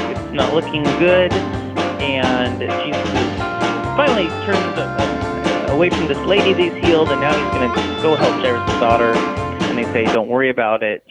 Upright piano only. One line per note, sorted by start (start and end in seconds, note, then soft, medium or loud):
0.00 0.10 A#3 medium
0.00 0.11 D4 medium
0.00 0.11 F4 medium
0.15 0.33 F3 medium
0.15 0.33 A#3 medium
0.15 0.34 D4 medium
0.15 0.34 E4 medium
0.38 0.56 F3 loud
0.38 0.57 A#3 loud
0.38 0.57 D4 medium
0.38 0.57 A4 loud
0.61 0.79 F3 medium
0.61 0.80 A#3 medium
0.61 0.80 D4 medium
0.61 0.80 A#4 medium
0.84 1.02 F3 medium
0.84 1.03 A#3 medium
0.84 1.03 D4 medium
0.84 1.03 C5 medium
1.07 1.25 F3 medium
1.07 1.26 A#3 medium
1.07 1.26 D4 medium
1.07 1.26 A4 medium
1.29 1.48 F3 loud
1.29 1.48 C4 loud
1.29 1.49 D4 loud
1.29 1.49 G4 loud
1.52 1.71 F3 medium
1.52 1.71 C4 medium
1.52 1.72 D4 medium
1.52 1.72 G4 medium
1.75 1.94 F3 medium
1.75 1.94 C4 medium
1.75 1.95 D4 medium
1.75 1.95 G4 medium
1.98 2.17 F3 medium
1.98 2.17 C4 medium
1.98 2.18 D4 medium
1.98 2.18 A#4 medium
2.22 2.40 F3 loud
2.22 2.40 C4 loud
2.22 2.41 D4 loud
2.22 2.41 G4 loud
2.44 2.63 F3 medium
2.44 2.63 C4 medium
2.44 2.64 D4 medium
2.44 2.64 G4 medium
2.68 2.90 F5 medium
2.92 3.36 D5 medium
3.14 3.32 F3 loud
3.14 3.33 A#3 loud
3.14 3.33 D4 loud
3.14 3.33 G4 loud
3.38 3.56 F3 medium
3.38 3.56 A#3 medium
3.38 3.56 D4 medium
3.38 3.57 G4 loud
3.60 3.79 F3 medium
3.60 3.79 A#3 medium
3.60 3.79 D4 medium
3.60 3.79 G4 medium
3.84 4.02 F3 medium
3.84 4.02 A#3 medium
3.84 4.02 D4 medium
3.84 4.03 A#4 medium
4.06 4.25 F3 medium
4.06 4.25 A#3 medium
4.06 4.25 D4 medium
4.06 4.26 G4 medium
4.29 4.47 F3 medium
4.29 4.48 A#3 medium
4.29 4.48 D4 medium
4.29 4.49 G4 medium
4.52 4.71 F3 loud
4.52 4.71 A#3 medium
4.52 4.71 D4 medium
4.52 4.72 G4 loud
4.76 4.94 F3 medium
4.76 4.94 A#3 medium
4.76 4.94 D4 medium
4.76 4.95 G4 medium
4.99 5.17 F3 medium
4.99 5.17 C4 medium
4.99 5.18 D4 medium
4.99 5.18 A4 loud
5.20 5.39 F3 medium
5.20 5.40 C4 medium
5.20 5.40 D4 medium
5.20 5.40 A4 loud
5.44 5.62 F3 medium
5.44 5.63 C4 medium
5.44 5.63 D4 medium
5.44 5.63 A4 loud
5.66 5.85 F3 medium
5.66 5.85 C4 medium
5.66 5.86 D4 medium
5.66 5.86 A4 loud
5.90 6.08 F3 medium
5.90 6.09 C4 medium
5.90 6.09 D4 medium
5.90 6.09 A4 medium
6.14 6.32 F3 medium
6.14 6.32 C4 medium
6.14 6.32 D4 medium
6.14 6.33 A4 medium
6.14 6.36 C6 medium
6.36 6.55 F3 loud
6.36 6.55 C4 loud
6.36 6.55 D4 loud
6.36 6.56 A4 loud
6.36 6.59 A5 medium
6.58 6.77 F3 medium
6.58 6.78 C4 medium
6.58 6.78 D4 medium
6.58 6.78 A4 loud
6.58 6.81 F5 medium
6.82 7.00 F3 loud
6.82 7.01 A#3 loud
6.82 7.01 D4 loud
6.82 7.01 G4 loud
7.05 7.23 F3 medium
7.05 7.24 A#3 medium
7.05 7.24 D4 medium
7.05 7.24 A4 loud
7.28 7.47 F3 medium
7.28 7.47 A#3 medium
7.28 7.47 D4 medium
7.28 7.47 G4 medium
7.52 7.70 F3 medium
7.52 7.70 A#3 medium
7.52 7.70 D4 medium
7.52 7.71 A4 medium
7.75 7.93 F3 medium
7.75 7.93 A#3 medium
7.75 7.94 D4 medium
7.75 7.94 G4 medium
7.97 8.16 F3 medium
7.97 8.16 A#3 medium
7.97 8.16 D4 medium
7.97 8.17 E4 medium
8.19 8.38 F3 loud
8.19 8.38 A#3 medium
8.19 8.39 D4 medium
8.19 8.39 E4 loud
8.43 8.62 F3 medium
8.43 8.62 A#3 medium
8.43 8.62 D4 medium
8.43 8.63 G4 medium
8.67 8.85 F3 loud
8.67 8.85 C4 medium
8.67 8.85 D4 medium
8.67 8.86 A4 loud
8.90 9.08 F3 loud
8.90 9.08 C4 medium
8.90 9.08 D4 medium
8.90 9.09 A4 loud
9.12 9.31 F3 medium
9.12 9.31 C4 medium
9.12 9.32 D4 medium
9.12 9.32 A4 loud
9.36 9.54 F3 medium
9.36 9.54 C4 medium
9.36 9.55 D4 medium
9.36 9.55 A4 loud
9.59 9.77 F3 medium
9.59 9.77 C4 medium
9.59 9.78 D4 medium
9.59 9.78 A4 loud
9.81 10.00 F3 medium
9.81 10.00 C4 medium
9.81 10.00 D4 medium
9.81 10.01 A4 medium
10.04 10.15 F3 loud
10.04 10.15 C4 loud
10.04 10.15 D4 loud
10.04 10.15 G4 loud